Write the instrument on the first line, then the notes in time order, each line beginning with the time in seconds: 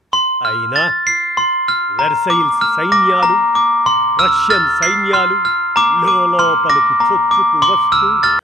glockenspiel
0.13 C6
0.45 F6
0.76 A6
1.07 C7
1.37 C6
1.68 F6
1.99 A#5
2.30 D6
2.61 F6
2.92 D6 A#6
3.23 A#5
3.55 D6
3.86 C6
4.19 E6 F6
4.50 F6 A6
4.83 C7
5.13 C6 F6
5.45 F6
5.76 A#5 D6
6.08 D6
6.39 C6 F6
6.69 D6 A#6
7.00 A#5
7.31 D6
7.62 C6 D6
7.92 E6 F6
8.23 F6 A6